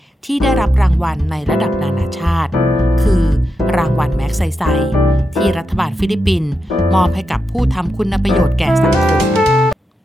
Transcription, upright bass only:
0.40 A1
0.66 C2
0.93 D2
1.19 E2
1.46 A2
1.72 G2
1.99 F2
2.26 E2
2.52 C2
2.79 B1
3.05 G1
3.32 B1
3.49 muted upright bass stroke
3.59 A1
3.85 B1
4.12 A1
4.38 E2
4.65 D2
4.92 C2
5.19 E2
5.46 F2
5.72 A2
5.99 G2
6.26 F2
6.42 muted upright bass stroke
6.52 E2
6.67 muted upright bass stroke
6.78 F2
7.05 E2
7.32 A1
7.58 C2
7.75 muted upright bass stroke
7.85 A1
8.12 G1
8.39 B1
8.65 C2
8.92 E2
9.19 G2
9.46 C3

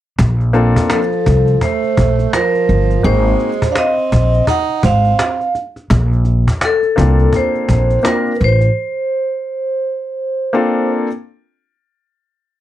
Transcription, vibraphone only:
0.92 A4
1.63 C5
2.34 A#4
3.05 C5
3.72 F5
3.78 D#5
4.50 F#5
4.86 F5
6.65 A4
7.36 C5
8.07 A#4
8.37 B4
8.44 C5

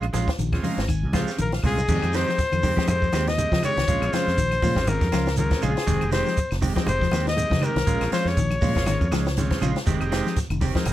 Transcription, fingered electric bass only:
0.14 A#1
0.39 A#1
0.64 muted fingered electric bass stroke
0.78 G#1
1.03 C#2
1.39 A#1
1.63 C2
1.89 F2
2.03 F2
2.53 F2
2.88 F2
3.13 D#2
3.52 F3
3.77 C2
3.88 A#1
4.02 A#1
4.28 F2
4.38 A#1
4.63 A#2
4.76 G#1
5.01 F2
5.13 C#2
5.63 A#1
5.88 F1
6.02 F1
6.52 F1
6.87 F1
7.12 D#2
7.52 F2
7.76 C2
7.87 A#1
8.01 A#1
8.25 F2
8.37 A#1
8.62 A#2
8.76 G#1
9.01 F2
9.12 C#2
9.62 A#1
9.87 F1
10.00 F1
10.50 F1
10.86 F1

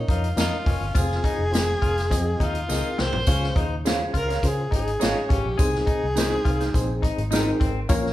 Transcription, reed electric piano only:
Already playing: C#4 F4 A#4 C#5
0.36 C#4 F4 A#4 D#5
0.94 C4 F4 G#4 C5
1.51 C4 F4 G#4 C5
2.10 C4 F4 G#4 D#5
2.68 C4 F4 G#4 A#4
3.28 C#3 C#4 F4 G#4 F5
3.85 C#4 F4 G#4 C5
4.43 C#4 F4 G#4 C5
5.01 C#4 F4 G#4 C#5
5.58 C3 C4 D#4 G#4 C5
6.18 C4 D#4 G#4 C5
6.74 C4 D#4 G#4 C5
7.32 A#3 D#4 G#4 A#4
7.39 C4
7.89 A#2 C#4 F4 A#4 C#5

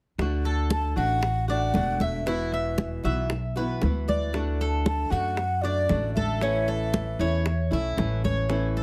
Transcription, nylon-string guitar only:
0.19 D3 A3 D4 F#4
0.96 A3 D4 F#4
1.21 muted nylon-string guitar stroke
1.48 A3 D4 F#4
1.74 D3 A3 D4 F#4
2.26 B2 E3 B3 E4 F#4
3.04 E3 B3 E4 F#4
3.31 muted nylon-string guitar stroke
3.56 E3 B3 E4 F#4
3.83 E3 B3 E4 F#4
4.33 D3 A3 D4 F#4
5.10 A3 D4 F#4
5.37 muted nylon-string guitar stroke
5.63 A3 D4 F#4
5.89 D3 A3 D4 F#4
6.41 E3 A3 C#4 E4
7.20 A3 C#4 E4
7.46 muted nylon-string guitar stroke
7.71 A3 C#4 E4
7.96 E3 A3 C#4 E4
8.49 E3 A3 C#4 E4

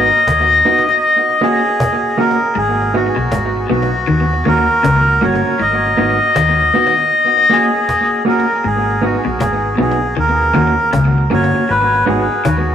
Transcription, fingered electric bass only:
Already playing: G#1
0.28 D#2
2.57 G#1
3.18 B1
3.32 G#1
3.71 B1
4.09 D#2
4.47 D#2
4.85 C#2
5.23 G1
5.61 G#1
5.99 G#1
6.36 D#2
8.66 G#1
9.27 B1
9.41 G#1
9.80 B1
10.18 D#2
10.57 D#2
10.94 C#2
11.32 G1
11.70 G#1
12.09 G#1
12.46 D#2

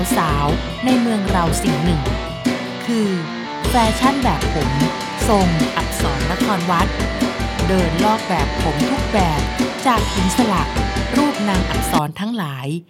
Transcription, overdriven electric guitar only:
Already playing: A#2 F3 A#3
0.28 E2 B2 E3
0.47 E2 B2 E3
0.68 E2 B2
0.87 B2 F#3 B3
1.27 E2 B2 E3
1.45 A#2 F3 A#3
1.85 E2 B2 E3
2.04 E2 B2 E3
2.25 E2 B2
2.46 B2 F#3 B3
2.85 E2 B2 E3
3.04 A#2 F3 A#3
3.24 A#2 F3 A#3
3.44 D3 A3 D4
3.62 E2 B2 E3 G3
3.66 E4 G4
3.84 E3 G3 E4 G4
4.03 E3 G3 E4
4.07 G4
4.24 E3 G3 E4 G4
4.42 E2 B2 E3 G3 E4 G4
4.63 E3 G3 E4 G4
4.81 E3 G3 E4
4.86 G4
5.22 E2 B2 E3 G3 E4
5.26 G4
5.43 E3 G3 E4 G4
5.62 E3 G3 E4
5.67 G4
5.82 G3 E4 G4
5.87 E3
6.00 E2 B2 E3 G3 E4 G4
6.20 E3 G3 E4 G4
6.37 E3 G3 E4
6.42 G4
6.57 D3 G3 B3 D4 G4
6.62 G2
6.77 G2 D3 G3 B3 D4
6.82 G4
6.98 B3 D4 G4
7.02 G3
7.18 G3 B3 D4
7.22 G4
7.38 G3 B3 D4 G4
7.57 G2 D3 G3 B3 D4
7.62 G4
7.76 B3 D4 G4
7.81 G3
7.96 G3 B3 D4
8.01 G4
8.17 A3 D4 F#4
8.21 F#3
8.34 F#3 A3 D4
8.39 F#4
8.55 D4 F#4
8.60 A3
8.76 F#3 A3 D4 F#4
8.96 D4 F#4
9.00 A3
9.14 F#3 A3 D4
9.19 F#4
9.35 D4 F#4
9.40 A3
9.53 F#3 A3 D4
9.58 F#4
9.94 E2 B2 E3 G3
9.98 E4 G4
10.15 E3 G3 E4 G4
10.33 E3 G3 E4
10.37 G4
10.53 G3 E4 G4
10.58 E3
10.72 E2 B2 E3 G3 E4 G4
10.92 G3 E4 G4
10.97 E3
11.13 E3 G3 E4 G4
11.52 E2 B2 E3 G3 E4
11.56 G4
11.71 G3 E4 G4
11.76 E3
11.91 E3 G3 E4

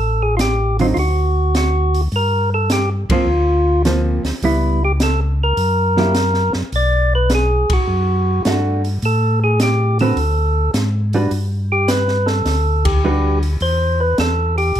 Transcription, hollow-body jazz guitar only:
0.80 D3 F#3 C4 D#4
3.11 F3 A#3 C4
3.86 F3 A#3 C4
4.44 G3 B3 E4
5.98 F#3 A#3 E4 G4
8.47 A3 D4 F#4
10.01 D3 C4 F#4 B4
11.14 G3 D4 F#4 B4
13.05 G3 D4 F#4 B4

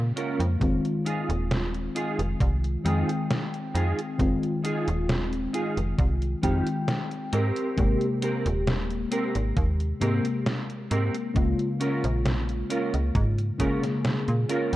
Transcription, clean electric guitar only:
0.16 C#4 F4 A#4
1.05 D#4 F4 G#4
1.95 D#4 F4 G#4
2.85 D#4 F4 G#4
3.74 D#4 F4 G#4
4.64 D#4 F4 G#4
5.53 D#4 F4 G#4
6.43 D#4 F4 G4
7.32 C4 G4 A#4
8.22 C4 G4 A#4
9.11 C4 G4 A#4
10.01 C4 G4 A#4
10.91 C4 G4 A#4
11.80 C#4 F4 A#4
12.70 C#4 F4 A#4
13.59 C#4 F4 A#4
14.49 C#4 F4 A#4

